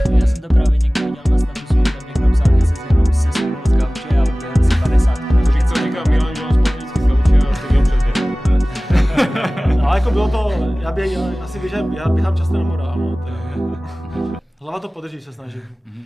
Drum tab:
HH |xxx-xxx-xxx-xxx-|xxx-xxx-xxx-xxx-|xxx-xxx-xxx-xxx-|xxx-xxx-xxx-----|
CP |------x-----x---|------x--------x|------x-----x---|------x---------|
SD |------o---o-o---|------o---o----o|------o---o-o---|------o---o-----|
BD |o--o----o--o--o-|o--o----o--o--o-|o--o----o--o--o-|o--o----o--o----|

HH |----------------|----------------|
CP |----------------|----------------|
SD |----------------|----------------|
BD |----------------|----------------|